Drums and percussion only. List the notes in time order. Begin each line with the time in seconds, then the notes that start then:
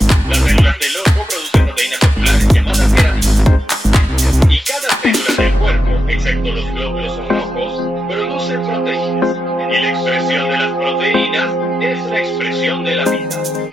0.01 shaker
0.10 kick, clap, shaker
0.34 open hi-hat, shaker
0.48 shaker
0.58 kick, shaker
0.82 open hi-hat, shaker
0.96 shaker
1.06 kick, clap, shaker
1.30 open hi-hat, shaker
1.45 shaker
1.54 kick, shaker
1.78 open hi-hat, shaker
1.93 shaker
2.02 kick, clap, shaker
2.26 open hi-hat, shaker
2.40 shaker
2.50 kick, shaker
2.74 open hi-hat, shaker
2.88 shaker
2.98 kick, clap, shaker
3.22 open hi-hat, shaker
3.36 shaker
3.46 kick, shaker
3.70 clap, open hi-hat, shaker
3.85 shaker
3.94 kick, clap, shaker
4.18 open hi-hat, shaker
4.33 shaker
4.42 kick, shaker
4.66 open hi-hat, shaker
4.81 shaker
4.90 clap, shaker
5.05 high tom
5.14 snare, open hi-hat, shaker
5.29 snare, shaker
13.06 shaker
13.31 shaker
13.45 shaker
13.54 shaker